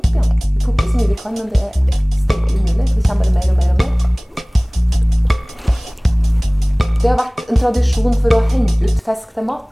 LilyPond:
<<
  \new Staff \with { instrumentName = "Sub bass" } { \clef bass \time 4/4 \key a \phrygian \tempo 4 = 80 a,,8 g,,8 a,,8 r8. c,16 g,,8 a,,4 | bes,,8 c,8 bes,,8 r8. bes,,16 a,,8 r4 | a,,8 g,,8 a,,8 r8. c,16 g,,8 a,,4 | }
  \new DrumStaff \with { instrumentName = "Drums" } \drummode { \time 4/4 <hh bd>16 hh16 hh16 hh16 <hh bd ss>16 hh16 hh16 hh16 <hh bd>16 hh16 hh16 hh16 <hh bd ss>16 hh16 hh16 hh16 | <hh bd>16 hh16 hh16 hh16 <hh bd ss>16 hh16 hh16 <hh ss>16 <hh bd>16 hh16 hh16 hh16 <hh bd ss>16 hh16 <hho bd>16 hh16 | <hh bd>16 hh16 hh16 hh16 <hh bd ss>16 hh16 hh16 <hh ss>16 <hh bd>16 hh16 hh16 hh16 <hh bd ss>16 hh16 hh16 hh16 | }
>>